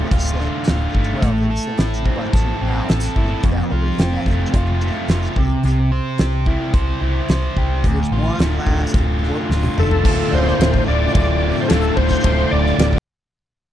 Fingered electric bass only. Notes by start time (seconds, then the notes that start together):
0.11 D1
0.68 D1
0.95 G1
1.22 A1
1.78 A1
2.34 A1
2.61 A1
2.89 A1
3.16 G1
3.43 F1
3.72 C2
3.98 F1
4.26 F1
4.53 F1
5.08 F1
5.36 C2
5.64 C2
6.19 C2
6.74 C2
7.01 C2
7.29 C2
7.56 C2
7.84 D1
8.11 A1
8.39 D1
8.67 D1
8.94 D1
9.49 D1
9.78 F1
10.05 D1
10.32 D1
10.59 D1
10.88 D1
11.15 D1
11.71 D1
11.96 D1
12.25 D1
12.52 D1
12.78 D1